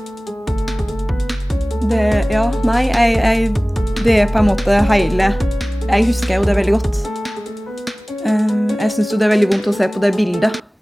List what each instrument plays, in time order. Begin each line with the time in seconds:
Already playing: grand piano A3 A4
0.06 closed hi-hat
0.17 closed hi-hat
0.27 grand piano G#3 G#4, closed hi-hat
0.47 808-style bass F#1, grand piano A3 A4, kick, closed hi-hat
0.58 closed hi-hat
0.68 snare, closed hi-hat
0.79 808-style bass F#1, grand piano G#3 G#4, kick, closed hi-hat
0.88 808-style bass F#1, grand piano A3 A4, closed hi-hat
0.99 closed hi-hat
1.09 808-style bass F#1, grand piano B3 B4, kick
1.20 closed hi-hat
1.29 snare, closed hi-hat
1.40 closed hi-hat
1.50 808-style bass C#2, grand piano C#4 C#5, kick, closed hi-hat
1.61 closed hi-hat
1.71 grand piano A3 A4, closed hi-hat
1.82 closed hi-hat
1.91 grand piano B3 B4, closed hi-hat
2.11 808-style bass F#1, grand piano C#4 C#5, kick, closed hi-hat
2.22 closed hi-hat
2.32 808-style bass F#1, closed hi-hat
2.43 closed hi-hat
2.53 grand piano A3 A4, closed hi-hat
2.63 closed hi-hat
2.73 grand piano B3 B4, open hi-hat
2.84 closed hi-hat
2.94 snare, closed hi-hat
3.05 closed hi-hat
3.14 808-style bass F#1, grand piano A3 A4, kick, closed hi-hat
3.25 closed hi-hat
3.35 closed hi-hat
3.46 closed hi-hat
3.55 808-style bass F#2, grand piano G#3 G#4, kick, closed hi-hat
3.76 808-style bass E1, grand piano A3 A4, kick, closed hi-hat
3.87 closed hi-hat
3.96 snare, closed hi-hat
4.07 808-style bass E2, grand piano G#3 G#4, kick, closed hi-hat
4.17 808-style bass E1, grand piano A3 A4, closed hi-hat
4.28 closed hi-hat
4.38 808-style bass E1, grand piano B3 B4, kick
4.49 closed hi-hat
4.58 snare, closed hi-hat
4.69 closed hi-hat
4.79 808-style bass E1, grand piano C#4 C#5, kick, closed hi-hat
4.90 closed hi-hat
4.99 grand piano A3 A4, closed hi-hat
5.10 closed hi-hat
5.20 grand piano B3 B4, closed hi-hat
5.40 808-style bass E1, grand piano C#4 C#5, kick, closed hi-hat
5.51 closed hi-hat
5.61 808-style bass B1, snare, closed hi-hat
5.72 closed hi-hat
5.81 grand piano A3 A4, closed hi-hat
5.92 closed hi-hat
6.02 grand piano B3 B4, open hi-hat
6.13 closed hi-hat
6.19 snare, closed hi-hat
6.26 closed hi-hat
6.33 closed hi-hat
6.43 808-style bass B1, grand piano A3 A4, kick, closed hi-hat
6.54 closed hi-hat
6.64 closed hi-hat
6.75 closed hi-hat
6.84 808-style bass F#1, grand piano G#3 G#4, kick, closed hi-hat
7.04 grand piano A3 A4, closed hi-hat
7.16 closed hi-hat
7.25 snare, closed hi-hat
7.36 grand piano G#3 G#4, closed hi-hat
7.46 grand piano A3 A4, closed hi-hat
7.57 closed hi-hat
7.66 grand piano B3 B4
7.78 closed hi-hat
7.87 snare, closed hi-hat
7.98 closed hi-hat
8.08 grand piano C#4 C#5, closed hi-hat
8.18 closed hi-hat
8.28 grand piano A3 A4, closed hi-hat
8.39 closed hi-hat
8.49 grand piano B3 B4, closed hi-hat
8.69 grand piano C#4 C#5, closed hi-hat
8.80 closed hi-hat
8.90 closed hi-hat
9.01 closed hi-hat
9.10 grand piano A3 A4, closed hi-hat
9.21 closed hi-hat
9.31 grand piano B3 B4, open hi-hat
9.42 closed hi-hat
9.51 snare, closed hi-hat
9.62 closed hi-hat
9.72 grand piano A3 A4, closed hi-hat
9.83 closed hi-hat
9.93 closed hi-hat
10.04 closed hi-hat
10.13 grand piano G#3 G#4, closed hi-hat
10.34 grand piano A3 A4, closed hi-hat
10.44 closed hi-hat
10.54 snare, closed hi-hat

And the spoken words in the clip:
Det Ja, nei, jeg, jeg Det er på en måte hele Jeg husker jo det veldig godt. Eh, Jeg syns jo det er veldig vondt å se på det bildet